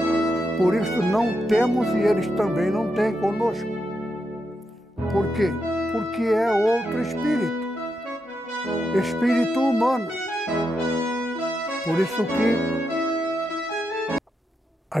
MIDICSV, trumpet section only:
0, 0, Header, 1, 2, 480
1, 0, Start_track
1, 0, Tempo, 611621
1, 942, Time_signature, 3, 2, 24, 8
1, 1911, Tempo, 633580
1, 4791, Tempo, 604839
1, 11098, End_track
2, 0, Start_track
2, 0, Title_t, "Trumpet section"
2, 0, Program_c, 0, 61
2, 0, Note_on_c, 0, 76, 127
2, 433, Note_off_c, 0, 76, 0
2, 465, Note_on_c, 0, 76, 103
2, 614, Note_off_c, 0, 76, 0
2, 634, Note_on_c, 0, 78, 117
2, 777, Note_off_c, 0, 78, 0
2, 791, Note_on_c, 0, 80, 120
2, 860, Note_off_c, 0, 80, 0
2, 937, Note_on_c, 0, 81, 111
2, 1045, Note_off_c, 0, 81, 0
2, 1184, Note_on_c, 0, 78, 122
2, 1292, Note_off_c, 0, 78, 0
2, 1420, Note_on_c, 0, 76, 106
2, 1878, Note_off_c, 0, 76, 0
2, 1909, Note_on_c, 0, 74, 86
2, 2242, Note_off_c, 0, 74, 0
2, 2273, Note_on_c, 0, 74, 91
2, 2380, Note_on_c, 0, 69, 103
2, 2383, Note_off_c, 0, 74, 0
2, 3595, Note_off_c, 0, 69, 0
2, 3847, Note_on_c, 0, 71, 107
2, 4294, Note_off_c, 0, 71, 0
2, 4322, Note_on_c, 0, 76, 112
2, 4759, Note_off_c, 0, 76, 0
2, 4795, Note_on_c, 0, 76, 100
2, 4866, Note_off_c, 0, 76, 0
2, 4962, Note_on_c, 0, 78, 112
2, 5106, Note_off_c, 0, 78, 0
2, 5125, Note_on_c, 0, 80, 115
2, 5267, Note_off_c, 0, 80, 0
2, 5268, Note_on_c, 0, 76, 109
2, 5508, Note_off_c, 0, 76, 0
2, 5519, Note_on_c, 0, 71, 109
2, 5962, Note_off_c, 0, 71, 0
2, 5997, Note_on_c, 0, 76, 103
2, 6217, Note_off_c, 0, 76, 0
2, 6235, Note_on_c, 0, 73, 108
2, 6305, Note_off_c, 0, 73, 0
2, 6405, Note_on_c, 0, 71, 91
2, 6545, Note_off_c, 0, 71, 0
2, 6566, Note_on_c, 0, 71, 124
2, 6706, Note_off_c, 0, 71, 0
2, 6718, Note_on_c, 0, 71, 116
2, 7175, Note_off_c, 0, 71, 0
2, 7206, Note_on_c, 0, 76, 127
2, 7652, Note_off_c, 0, 76, 0
2, 7683, Note_on_c, 0, 76, 98
2, 7830, Note_off_c, 0, 76, 0
2, 7851, Note_on_c, 0, 78, 127
2, 7993, Note_off_c, 0, 78, 0
2, 8006, Note_on_c, 0, 80, 127
2, 8149, Note_off_c, 0, 80, 0
2, 8158, Note_on_c, 0, 76, 125
2, 8265, Note_off_c, 0, 76, 0
2, 8396, Note_on_c, 0, 71, 127
2, 8844, Note_off_c, 0, 71, 0
2, 8879, Note_on_c, 0, 76, 127
2, 9100, Note_off_c, 0, 76, 0
2, 9110, Note_on_c, 0, 73, 121
2, 9261, Note_off_c, 0, 73, 0
2, 9281, Note_on_c, 0, 71, 127
2, 9430, Note_off_c, 0, 71, 0
2, 9440, Note_on_c, 0, 71, 127
2, 9510, Note_off_c, 0, 71, 0
2, 9584, Note_on_c, 0, 73, 127
2, 10033, Note_off_c, 0, 73, 0
2, 10066, Note_on_c, 0, 76, 127
2, 10517, Note_off_c, 0, 76, 0
2, 10540, Note_on_c, 0, 76, 127
2, 10694, Note_off_c, 0, 76, 0
2, 10710, Note_on_c, 0, 80, 127
2, 10859, Note_off_c, 0, 80, 0
2, 10874, Note_on_c, 0, 81, 127
2, 11019, Note_on_c, 0, 73, 127
2, 11033, Note_off_c, 0, 81, 0
2, 11098, Note_off_c, 0, 73, 0
2, 11098, End_track
0, 0, End_of_file